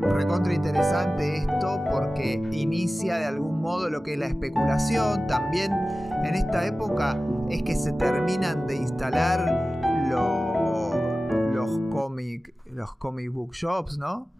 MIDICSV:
0, 0, Header, 1, 2, 480
1, 0, Start_track
1, 0, Key_signature, 2, "major"
1, 0, Tempo, 736196
1, 27, Time_signature, 3, 2, 24, 8
1, 1947, Tempo, 784314
1, 4347, Tempo, 743494
1, 5787, Tempo, 715137
1, 6747, Tempo, 751880
1, 7679, End_track
2, 0, Start_track
2, 0, Title_t, "Grand piano"
2, 0, Program_c, 0, 0
2, 0, Control_c, 0, 64, 127
2, 16, Note_on_c, 0, 71, 68
2, 27, Note_on_c, 0, 62, 55
2, 29, Note_on_c, 0, 43, 60
2, 36, Control_c, 0, 64, 0
2, 166, Control_c, 0, 64, 127
2, 265, Note_on_c, 0, 50, 41
2, 489, Note_on_c, 0, 79, 80
2, 502, Note_off_c, 0, 71, 0
2, 505, Note_on_c, 0, 59, 43
2, 511, Note_on_c, 0, 74, 58
2, 512, Note_on_c, 0, 71, 60
2, 717, Note_off_c, 0, 62, 0
2, 736, Note_off_c, 0, 50, 0
2, 745, Note_on_c, 0, 50, 43
2, 968, Note_on_c, 0, 78, 68
2, 983, Note_off_c, 0, 59, 0
2, 993, Note_off_c, 0, 79, 0
2, 993, Note_on_c, 0, 59, 44
2, 1200, Note_off_c, 0, 78, 0
2, 1203, Note_off_c, 0, 74, 0
2, 1204, Note_off_c, 0, 71, 0
2, 1213, Note_on_c, 0, 76, 63
2, 1217, Note_off_c, 0, 50, 0
2, 1227, Note_on_c, 0, 50, 40
2, 1238, Note_on_c, 0, 73, 45
2, 1241, Note_on_c, 0, 69, 45
2, 1436, Note_off_c, 0, 43, 0
2, 1451, Note_off_c, 0, 59, 0
2, 1455, Note_off_c, 0, 50, 0
2, 1459, Note_on_c, 0, 45, 46
2, 1470, Control_c, 0, 64, 0
2, 1568, Control_c, 0, 64, 127
2, 1697, Note_on_c, 0, 52, 35
2, 1949, Note_on_c, 0, 57, 36
2, 2187, Note_on_c, 0, 61, 34
2, 2421, Note_off_c, 0, 57, 0
2, 2430, Note_on_c, 0, 57, 31
2, 2641, Note_off_c, 0, 76, 0
2, 2646, Note_off_c, 0, 52, 0
2, 2653, Note_off_c, 0, 73, 0
2, 2654, Note_off_c, 0, 69, 0
2, 2671, Note_on_c, 0, 52, 32
2, 2888, Note_off_c, 0, 45, 0
2, 2892, Note_off_c, 0, 61, 0
2, 2900, Note_off_c, 0, 57, 0
2, 2906, Note_off_c, 0, 52, 0
2, 2909, Note_on_c, 0, 81, 69
2, 2913, Note_on_c, 0, 38, 46
2, 2920, Note_on_c, 0, 73, 48
2, 2921, Note_on_c, 0, 78, 48
2, 2922, Control_c, 0, 64, 0
2, 3028, Control_c, 0, 64, 127
2, 3134, Note_off_c, 0, 78, 0
2, 3144, Note_on_c, 0, 78, 65
2, 3155, Note_on_c, 0, 45, 38
2, 3159, Note_off_c, 0, 81, 0
2, 3370, Note_off_c, 0, 78, 0
2, 3381, Note_on_c, 0, 81, 70
2, 3398, Note_on_c, 0, 50, 37
2, 3610, Note_off_c, 0, 73, 0
2, 3615, Note_on_c, 0, 79, 65
2, 3633, Note_off_c, 0, 81, 0
2, 3636, Note_on_c, 0, 54, 38
2, 3859, Note_on_c, 0, 78, 67
2, 3869, Note_off_c, 0, 50, 0
2, 3873, Note_off_c, 0, 79, 0
2, 3879, Note_on_c, 0, 50, 40
2, 4089, Note_on_c, 0, 76, 56
2, 4090, Note_off_c, 0, 45, 0
2, 4114, Note_off_c, 0, 78, 0
2, 4115, Note_on_c, 0, 45, 39
2, 4324, Note_off_c, 0, 38, 0
2, 4329, Note_off_c, 0, 54, 0
2, 4333, Note_on_c, 0, 74, 52
2, 4336, Note_off_c, 0, 50, 0
2, 4342, Note_off_c, 0, 45, 0
2, 4343, Note_off_c, 0, 76, 0
2, 4347, Note_on_c, 0, 66, 37
2, 4349, Note_on_c, 0, 71, 38
2, 4350, Note_on_c, 0, 38, 49
2, 4356, Control_c, 0, 64, 0
2, 4461, Control_c, 0, 64, 127
2, 4589, Note_on_c, 0, 47, 39
2, 4798, Note_off_c, 0, 74, 0
2, 4830, Note_on_c, 0, 50, 44
2, 5046, Note_off_c, 0, 66, 0
2, 5047, Note_off_c, 0, 71, 0
2, 5060, Note_on_c, 0, 71, 81
2, 5072, Note_on_c, 0, 54, 42
2, 5074, Note_on_c, 0, 66, 59
2, 5293, Note_off_c, 0, 50, 0
2, 5302, Note_on_c, 0, 50, 43
2, 5518, Note_off_c, 0, 71, 0
2, 5523, Note_off_c, 0, 47, 0
2, 5548, Note_on_c, 0, 47, 44
2, 5763, Note_off_c, 0, 38, 0
2, 5763, Note_off_c, 0, 66, 0
2, 5767, Note_off_c, 0, 54, 0
2, 5769, Note_off_c, 0, 50, 0
2, 5780, Note_off_c, 0, 47, 0
2, 5780, Note_on_c, 0, 78, 81
2, 5781, Note_on_c, 0, 40, 51
2, 5794, Note_on_c, 0, 71, 52
2, 5798, Control_c, 0, 64, 0
2, 5911, Control_c, 0, 64, 127
2, 6009, Note_on_c, 0, 76, 76
2, 6031, Note_on_c, 0, 47, 41
2, 6035, Note_off_c, 0, 78, 0
2, 6251, Note_on_c, 0, 79, 84
2, 6265, Note_off_c, 0, 76, 0
2, 6266, Note_on_c, 0, 52, 44
2, 6479, Note_on_c, 0, 78, 77
2, 6481, Note_off_c, 0, 71, 0
2, 6502, Note_on_c, 0, 55, 46
2, 6504, Note_off_c, 0, 79, 0
2, 6731, Note_on_c, 0, 76, 67
2, 6735, Note_off_c, 0, 52, 0
2, 6743, Note_off_c, 0, 78, 0
2, 6745, Note_on_c, 0, 52, 45
2, 6957, Note_off_c, 0, 47, 0
2, 6970, Note_on_c, 0, 74, 66
2, 6981, Note_on_c, 0, 47, 43
2, 6983, Note_off_c, 0, 76, 0
2, 7190, Note_off_c, 0, 40, 0
2, 7197, Note_off_c, 0, 55, 0
2, 7204, Note_off_c, 0, 52, 0
2, 7210, Note_on_c, 0, 73, 60
2, 7211, Note_off_c, 0, 47, 0
2, 7215, Note_on_c, 0, 64, 43
2, 7217, Note_on_c, 0, 45, 52
2, 7217, Note_on_c, 0, 69, 40
2, 7220, Note_off_c, 0, 74, 0
2, 7228, Control_c, 0, 64, 0
2, 7338, Control_c, 0, 64, 127
2, 7454, Note_on_c, 0, 52, 40
2, 7679, Note_off_c, 0, 45, 0
2, 7679, Note_off_c, 0, 52, 0
2, 7679, Note_off_c, 0, 64, 0
2, 7679, Note_off_c, 0, 69, 0
2, 7679, Note_off_c, 0, 73, 0
2, 7679, End_track
0, 0, End_of_file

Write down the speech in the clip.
Recontra interesante esto porque inicia de algún modo lo que es la especulación. También en esta época es que se terminan de instalar los cómic, los comic book shops, ¿no?